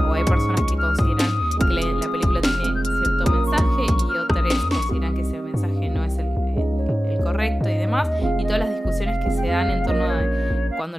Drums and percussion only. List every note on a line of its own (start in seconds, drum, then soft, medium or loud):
0.27 kick loud
0.27 closed hi-hat medium
0.57 kick loud
0.57 closed hi-hat medium
0.68 closed hi-hat medium
0.99 kick medium
1.19 snare loud
1.19 closed hi-hat loud
1.51 closed hi-hat medium
1.61 kick loud
1.61 closed hi-hat medium
1.82 closed hi-hat medium
2.02 closed hi-hat medium
2.22 kick loud
2.22 closed hi-hat medium
2.43 snare loud
2.64 closed hi-hat medium
2.85 closed hi-hat medium
3.05 closed hi-hat medium
3.26 kick loud
3.26 closed hi-hat medium
3.58 kick loud
3.58 closed hi-hat medium
3.88 kick loud
3.88 closed hi-hat medium
3.99 closed hi-hat medium
4.30 kick medium
4.30 cross-stick loud
4.50 snare loud
4.50 closed hi-hat loud
4.71 snare medium
4.82 closed hi-hat medium